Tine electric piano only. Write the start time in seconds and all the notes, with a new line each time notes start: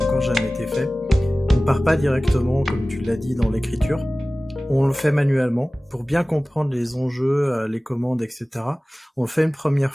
Already playing: F3 A3 A#3 C4 C5 D5
0.72 A#4
1.10 G4
1.49 G#3 A#3 D#4 G4 G#4
2.25 F4
2.67 G3 G#3 A#3 D#4
3.41 F4
3.81 G#3 C4 C#4 D#4 D#5
4.56 A#4
4.90 C#5
4.96 C5
6.11 G#3 A3 B3 E4 C#5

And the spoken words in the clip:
encore jamais été fait, on part pas directement comme tu l'as dit dans l'écriture. On le fait manuellement pour bien comprendre les enjeux, euh, les commandes, etc. On le fait une première